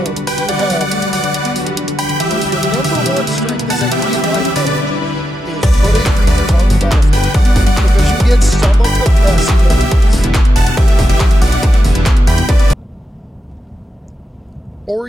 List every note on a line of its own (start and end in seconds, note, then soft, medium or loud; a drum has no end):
0.00 riser medium
0.06 0.12 D4 medium
0.06 closed hi-hat medium
0.16 0.23 D3 medium
0.16 closed hi-hat medium
0.27 0.42 D3 medium
0.27 0.42 G3 medium
0.27 0.34 D4 medium
0.27 0.42 F#4 medium
0.27 0.46 B4 medium
0.27 0.42 B4 medium
0.27 0.46 G5 medium
0.27 open hi-hat medium
0.38 0.44 D3 medium
0.38 closed hi-hat medium
0.49 0.64 D3 medium
0.49 0.55 G3 medium
0.49 0.64 G3 medium
0.49 0.64 F#4 medium
0.49 0.64 B4 medium
0.49 0.76 D5 medium
0.49 0.76 F#5 loud
0.49 closed hi-hat medium
0.59 0.66 B3 medium
0.59 closed hi-hat medium
0.70 0.78 D3 medium
0.70 0.74 F#3 medium
0.70 0.78 G3 medium
0.70 0.78 F#4 medium
0.70 0.78 B4 medium
0.70 open hi-hat loud
0.81 0.96 D3 medium
0.81 0.96 G3 medium
0.81 0.90 G3 loud
0.81 0.96 F#4 medium
0.81 0.96 B4 medium
0.81 1.09 D5 medium
0.81 1.09 F#5 loud
0.81 closed hi-hat medium
0.91 0.98 A3 medium
0.91 closed hi-hat medium
1.02 1.17 D3 medium
1.02 1.09 G3 medium
1.02 1.17 G3 medium
1.02 1.17 F#4 medium
1.02 1.17 B4 medium
1.02 closed hi-hat medium
1.13 1.17 F#3 loud
1.13 1.50 D5 medium
1.13 1.50 F#5 loud
1.13 open hi-hat medium
1.24 1.30 D3 medium
1.24 1.31 D3 medium
1.24 1.31 G3 medium
1.24 1.31 F#4 medium
1.24 1.31 B4 medium
1.24 closed hi-hat medium
1.34 1.42 D3 medium
1.34 1.42 G3 medium
1.34 1.44 G3 medium
1.34 1.42 F#4 medium
1.34 1.42 B4 medium
1.34 closed hi-hat medium
1.45 1.53 D3 medium
1.45 1.53 G3 medium
1.45 1.51 B3 medium
1.45 1.53 F#4 medium
1.45 1.53 B4 medium
1.45 closed hi-hat medium
1.56 1.71 D3 medium
1.56 1.60 F#3 medium
1.56 1.71 G3 medium
1.56 1.71 F#4 medium
1.56 1.71 B4 medium
1.56 open hi-hat loud
1.67 1.73 G4 medium
1.67 closed hi-hat medium
1.77 1.84 D4 medium
1.77 closed hi-hat medium
1.88 1.94 D3 medium
1.88 closed hi-hat medium
1.99 2.14 D3 medium
1.99 2.14 G3 medium
1.99 2.05 D4 medium
1.99 2.14 F#4 medium
1.99 2.14 B4 medium
1.99 2.17 G5 medium
1.99 2.17 B5 medium
1.99 open hi-hat loud
2.09 2.16 D3 medium
2.09 closed hi-hat medium
2.20 2.35 D3 medium
2.20 2.26 E3 medium
2.20 2.35 G3 medium
2.20 2.35 E4 medium
2.20 2.48 G4 medium
2.20 2.35 B4 medium
2.20 2.48 E5 loud
2.20 closed hi-hat medium
2.31 2.37 A3 medium
2.31 closed hi-hat medium
2.41 2.49 D3 medium
2.41 2.45 D3 medium
2.41 2.49 G3 medium
2.41 2.49 E4 medium
2.41 2.49 B4 medium
2.41 open hi-hat loud
2.52 2.67 D3 medium
2.52 2.62 E3 loud
2.52 2.67 G3 medium
2.52 2.67 E4 medium
2.52 2.80 G4 medium
2.52 2.67 B4 medium
2.52 2.80 E5 medium
2.52 2.80 E5 loud
2.52 closed hi-hat soft
2.63 2.69 F#3 medium
2.63 closed hi-hat medium
2.74 2.89 D3 medium
2.74 2.80 E3 medium
2.74 2.89 G3 medium
2.74 2.89 E4 medium
2.74 2.89 B4 medium
2.74 closed hi-hat soft
2.84 2.88 D3 loud
2.84 3.21 G4 medium
2.84 3.21 E5 loud
2.84 open hi-hat loud
2.95 3.01 B2 medium
2.95 3.03 D3 medium
2.95 3.03 G3 medium
2.95 3.03 E4 medium
2.95 3.03 B4 medium
2.95 closed hi-hat medium
3.06 3.13 D3 medium
3.06 3.15 E3 medium
3.06 3.13 G3 medium
3.06 3.13 E4 medium
3.06 3.13 B4 medium
3.06 closed hi-hat medium
3.17 3.24 D3 medium
3.17 3.24 G3 medium
3.17 3.23 A3 medium
3.17 3.24 E4 medium
3.17 3.24 B4 medium
3.17 closed hi-hat medium
3.27 3.31 D3 medium
3.27 3.42 D3 medium
3.27 3.42 G3 medium
3.27 3.42 E4 medium
3.27 3.42 B4 medium
3.27 open hi-hat loud
3.38 3.44 E4 medium
3.38 closed hi-hat medium
3.49 3.55 B3 medium
3.49 closed hi-hat medium
3.59 3.66 B2 medium
3.59 closed hi-hat medium
3.70 3.85 D3 medium
3.70 3.85 G3 medium
3.70 3.76 B3 medium
3.70 3.85 E4 medium
3.70 3.85 B4 medium
3.70 3.89 F#5 medium
3.70 3.89 A5 medium
3.70 open hi-hat loud
3.81 3.87 B2 medium
3.81 closed hi-hat medium
3.91 4.07 D3 medium
3.91 3.98 E3 medium
3.91 4.07 G3 medium
3.91 4.07 E4 medium
3.91 4.19 G4 medium
3.91 4.07 B4 medium
3.91 4.19 E5 loud
3.91 closed hi-hat medium
4.02 4.09 A3 medium
4.02 closed hi-hat medium
4.13 4.20 D3 medium
4.13 4.17 D3 medium
4.13 4.20 G3 medium
4.13 4.20 E4 medium
4.13 4.20 B4 medium
4.13 open hi-hat loud
4.24 4.39 D3 medium
4.24 4.33 E3 loud
4.24 4.39 G3 medium
4.24 4.39 E4 medium
4.24 4.51 G4 medium
4.24 4.39 B4 medium
4.24 4.51 E5 loud
4.24 closed hi-hat soft
4.34 4.41 F#3 medium
4.34 closed hi-hat medium
4.45 4.60 D3 medium
4.45 4.51 E3 medium
4.45 4.60 G3 medium
4.45 4.60 E4 medium
4.45 4.60 B4 medium
4.45 closed hi-hat medium
4.56 4.60 D3 loud
4.56 4.77 B4 medium
4.56 4.77 D5 loud
4.56 open hi-hat medium
4.66 4.73 B2 medium
4.66 4.74 D3 medium
4.66 4.74 G3 medium
4.66 4.74 E4 medium
4.66 4.74 B4 medium
4.66 closed hi-hat medium
4.77 4.85 D3 medium
4.77 4.85 G3 medium
4.77 4.85 E4 medium
4.77 4.85 B4 medium
4.88 4.96 D3 medium
4.88 4.96 G3 medium
4.88 4.96 E4 medium
4.88 4.96 B4 medium
4.99 5.14 D3 medium
4.99 5.14 G3 medium
4.99 5.14 E4 medium
4.99 5.14 B4 medium
5.42 5.57 D3 medium
5.42 5.57 G3 medium
5.42 5.57 E4 medium
5.42 5.57 B4 medium
5.63 5.78 D3 medium
5.63 5.78 G3 medium
5.63 5.69 G3 medium
5.63 5.78 B3 medium
5.63 5.78 F#4 medium
5.63 5.91 B4 medium
5.63 5.91 D5 loud
5.63 kick loud
5.63 closed hi-hat loud
5.63 crash loud
5.63 impact medium
5.74 5.80 B3 medium
5.74 closed hi-hat medium
5.84 6.00 G1 loud
5.84 5.92 D3 medium
5.84 5.88 F#3 medium
5.84 5.92 G3 medium
5.84 5.92 B3 medium
5.84 5.92 F#4 medium
5.84 open hi-hat loud
5.95 6.10 D3 medium
5.95 6.10 G3 medium
5.95 6.04 G3 loud
5.95 6.10 B3 medium
5.95 6.10 F#4 medium
5.95 6.23 B4 medium
5.95 6.23 D5 loud
5.95 closed hi-hat medium
6.06 6.12 A3 medium
6.06 kick loud
6.06 clap loud
6.06 closed hi-hat loud
6.17 6.32 D3 medium
6.17 6.23 G3 medium
6.17 6.32 G3 medium
6.17 6.32 B3 medium
6.17 6.32 F#4 medium
6.17 closed hi-hat medium
6.27 6.42 D2 loud
6.27 6.31 F#3 loud
6.27 6.64 B4 medium
6.27 6.64 D5 loud
6.27 open hi-hat medium
6.38 6.44 D3 medium
6.38 6.46 D3 medium
6.38 6.46 G3 medium
6.38 6.46 B3 medium
6.38 6.46 F#4 medium
6.38 closed hi-hat medium
6.49 6.56 D3 medium
6.49 6.58 G3 medium
6.49 6.56 G3 medium
6.49 6.56 B3 medium
6.49 6.56 F#4 medium
6.49 kick loud
6.49 closed hi-hat loud
6.59 6.67 D3 medium
6.59 6.67 G3 medium
6.59 6.67 B3 medium
6.59 6.66 B3 medium
6.59 6.67 F#4 medium
6.59 closed hi-hat medium
6.70 6.78 G1 medium
6.70 6.85 D3 medium
6.70 6.74 F#3 medium
6.70 6.85 G3 medium
6.70 6.85 B3 medium
6.70 6.85 F#4 medium
6.70 open hi-hat loud
6.81 6.96 G1 medium
6.81 6.87 G4 medium
6.81 closed hi-hat medium
6.92 6.98 D4 medium
6.92 kick loud
6.92 clap loud
6.92 closed hi-hat medium
7.02 7.09 D3 medium
7.02 closed hi-hat medium
7.13 7.28 G1 medium
7.13 7.28 D3 medium
7.13 7.28 G3 medium
7.13 7.28 B3 medium
7.13 7.19 D4 medium
7.13 7.28 F#4 medium
7.13 7.31 B4 medium
7.13 7.31 G5 medium
7.13 open hi-hat medium
7.24 7.30 D3 medium
7.24 closed hi-hat medium
7.34 7.49 D3 medium
7.34 7.41 G3 medium
7.34 7.49 G3 medium
7.34 7.49 B3 medium
7.34 7.49 F#4 medium
7.34 7.62 D5 medium
7.34 7.62 F#5 loud
7.34 kick loud
7.34 closed hi-hat medium
7.45 7.51 B3 medium
7.45 closed hi-hat medium
7.56 7.71 G1 loud
7.56 7.63 D3 medium
7.56 7.60 F#3 medium
7.56 7.63 G3 medium
7.56 7.63 B3 medium
7.56 7.63 F#4 medium
7.56 kick medium
7.56 open hi-hat loud
7.66 7.82 D3 medium
7.66 7.76 G3 loud
7.66 7.82 G3 medium
7.66 7.82 B3 medium
7.66 7.82 F#4 medium
7.66 7.94 D5 medium
7.66 7.94 F#5 loud
7.66 closed hi-hat medium
7.77 7.83 A3 medium
7.77 kick loud
7.77 clap loud
7.77 closed hi-hat medium
7.88 8.03 D3 medium
7.88 7.94 G3 medium
7.88 8.03 G3 medium
7.88 8.03 B3 medium
7.88 8.03 F#4 medium
7.88 closed hi-hat medium
7.98 8.14 D2 medium
7.98 8.02 F#3 loud
7.98 8.36 D5 medium
7.98 8.36 F#5 loud
7.98 open hi-hat loud
8.09 8.16 D3 medium
8.09 8.17 D3 medium
8.09 8.17 G3 medium
8.09 8.17 B3 medium
8.09 8.17 F#4 medium
8.09 closed hi-hat medium
8.20 8.28 D3 medium
8.20 8.29 G3 medium
8.20 8.28 G3 medium
8.20 8.28 B3 medium
8.20 8.28 F#4 medium
8.20 kick loud
8.20 closed hi-hat loud
8.31 8.38 D3 medium
8.31 8.38 G3 medium
8.31 8.37 B3 medium
8.31 8.38 B3 medium
8.31 8.38 F#4 medium
8.31 closed hi-hat medium
8.42 8.49 G1 medium
8.42 8.57 D3 medium
8.42 8.45 F#3 medium
8.42 8.57 G3 medium
8.42 8.57 B3 medium
8.42 8.57 F#4 medium
8.42 open hi-hat loud
8.52 8.68 G1 medium
8.52 8.59 G4 medium
8.52 closed hi-hat medium
8.63 8.69 D4 medium
8.63 kick loud
8.63 clap loud
8.63 closed hi-hat medium
8.74 8.80 D3 medium
8.74 closed hi-hat medium
8.84 9.00 G1 medium
8.84 8.99 D3 medium
8.84 8.99 G3 medium
8.84 8.99 B3 medium
8.84 8.91 D4 medium
8.84 8.99 F#4 medium
8.84 9.03 G5 medium
8.84 9.03 B5 medium
8.84 open hi-hat loud
8.95 9.01 D3 medium
8.95 closed hi-hat medium
9.06 9.21 D3 loud
9.06 9.12 E3 medium
9.06 9.21 G3 medium
9.06 9.21 B3 medium
9.06 9.21 E4 medium
9.06 9.34 G4 medium
9.06 9.34 E5 loud
9.06 kick loud
9.06 closed hi-hat medium
9.17 9.23 A3 medium
9.17 closed hi-hat medium
9.27 9.43 E1 loud
9.27 9.35 D3 medium
9.27 9.31 D3 medium
9.27 9.35 G3 medium
9.27 9.35 B3 medium
9.27 9.35 E4 medium
9.27 open hi-hat loud
9.38 9.53 D3 medium
9.38 9.47 E3 loud
9.38 9.53 G3 medium
9.38 9.53 B3 medium
9.38 9.53 E4 medium
9.38 9.66 G4 medium
9.38 9.66 E5 loud
9.38 closed hi-hat medium
9.49 9.55 F#3 medium
9.49 kick loud
9.49 clap loud
9.49 closed hi-hat medium
9.59 9.74 D3 medium
9.59 9.66 E3 medium
9.59 9.74 G3 medium
9.59 9.74 B3 medium
9.59 9.74 E4 medium
9.59 closed hi-hat medium
9.70 9.85 B1 medium
9.70 9.74 D3 loud
9.70 10.07 G4 medium
9.70 10.07 E5 loud
9.70 10.07 E5 medium
9.70 open hi-hat loud
9.81 9.87 B2 medium
9.81 9.88 D3 medium
9.81 9.88 G3 medium
9.81 9.88 B3 medium
9.81 9.88 E4 medium
9.81 closed hi-hat medium
9.91 9.99 D3 medium
9.91 10.01 E3 medium
9.91 9.99 G3 medium
9.91 9.99 B3 medium
9.91 9.99 E4 medium
9.91 kick loud
9.91 closed hi-hat medium
10.02 10.10 D3 medium
10.02 10.10 G3 medium
10.02 10.09 A3 medium
10.02 10.10 B3 medium
10.02 10.10 E4 medium
10.02 closed hi-hat medium
10.13 10.21 E1 medium
10.13 10.28 D3 medium
10.13 10.17 D3 medium
10.13 10.28 G3 medium
10.13 10.28 B3 medium
10.13 10.28 E4 medium
10.13 open hi-hat loud
10.24 10.39 E1 medium
10.24 10.30 E4 medium
10.24 closed hi-hat medium
10.34 10.41 B3 medium
10.34 kick loud
10.34 clap loud
10.34 closed hi-hat medium
10.45 10.51 B2 medium
10.45 closed hi-hat medium
10.56 10.71 E1 medium
10.56 10.71 D3 medium
10.56 10.71 G3 medium
10.56 10.71 B3 medium
10.56 10.62 B3 medium
10.56 10.71 E4 medium
10.56 10.74 F#5 medium
10.56 10.74 A5 medium
10.56 open hi-hat loud
10.67 10.73 B2 medium
10.67 closed hi-hat medium
10.77 10.92 D3 medium
10.77 10.84 E3 medium
10.77 10.92 G3 medium
10.77 10.92 B3 medium
10.77 10.92 E4 medium
10.77 11.05 G4 medium
10.77 11.05 E5 loud
10.77 kick loud
10.77 closed hi-hat medium
10.88 10.94 A3 medium
10.88 closed hi-hat medium
10.99 11.14 E1 loud
10.99 11.06 D3 medium
10.99 11.02 D3 medium
10.99 11.06 G3 medium
10.99 11.06 B3 medium
10.99 11.06 E4 medium
10.99 kick medium
10.99 open hi-hat loud
11.09 11.24 D3 medium
11.09 11.19 E3 loud
11.09 11.24 G3 medium
11.09 11.24 B3 medium
11.09 11.24 E4 medium
11.09 11.37 G4 medium
11.09 11.37 E5 loud
11.09 closed hi-hat medium
11.20 11.26 F#3 medium
11.20 kick loud
11.20 clap loud
11.20 closed hi-hat medium
11.31 11.46 D3 medium
11.31 11.37 E3 medium
11.31 11.46 G3 medium
11.31 11.46 B3 medium
11.31 11.46 E4 medium
11.31 closed hi-hat medium
11.41 11.57 B1 medium
11.41 11.45 D3 loud
11.41 11.78 D5 medium
11.41 11.78 F#5 loud
11.41 11.79 F#5 loud
11.41 open hi-hat medium
11.52 11.59 B2 medium
11.52 11.60 D3 medium
11.52 11.60 G3 medium
11.52 11.60 B3 medium
11.52 11.60 E4 medium
11.52 closed hi-hat medium
11.63 11.70 D3 medium
11.63 11.72 E3 medium
11.63 11.70 G3 medium
11.63 11.70 B3 medium
11.63 11.70 E4 medium
11.63 kick loud
11.63 closed hi-hat medium
11.74 11.81 D3 medium
11.74 11.81 G3 medium
11.74 11.80 A3 medium
11.74 11.81 B3 medium
11.74 11.81 E4 medium
11.74 closed hi-hat soft
11.84 11.92 E1 medium
11.84 11.88 D3 medium
11.84 11.99 D3 medium
11.84 11.99 G3 medium
11.84 11.99 B3 medium
11.84 11.99 E4 medium
11.84 open hi-hat loud
11.95 12.10 E1 medium
11.95 12.01 E4 medium
11.95 closed hi-hat medium
12.06 12.12 B3 medium
12.06 kick loud
12.06 clap loud
12.06 closed hi-hat medium
12.16 12.23 B2 medium
12.16 closed hi-hat medium
12.27 12.43 E2 loud
12.27 12.42 D3 medium
12.27 12.42 G3 medium
12.27 12.42 B3 medium
12.27 12.34 B3 medium
12.27 12.42 E4 medium
12.27 12.46 G5 medium
12.27 12.46 B5 medium
12.27 open hi-hat loud
12.38 12.44 B2 medium
12.38 closed hi-hat medium
12.49 12.64 D3 medium
12.49 12.64 G3 medium
12.49 12.55 C4 medium
12.49 12.64 C4 medium
12.49 12.64 E4 medium
12.49 12.73 B4 medium
12.49 12.73 D5 loud
12.49 kick loud
12.49 closed hi-hat medium
12.59 12.66 F#4 medium
12.59 closed hi-hat medium
12.70 12.73 C2 loud
12.70 12.73 D3 medium
12.70 12.73 G3 medium
12.70 12.73 B3 medium
12.70 12.73 C4 medium
12.70 12.73 E4 medium
12.70 open hi-hat loud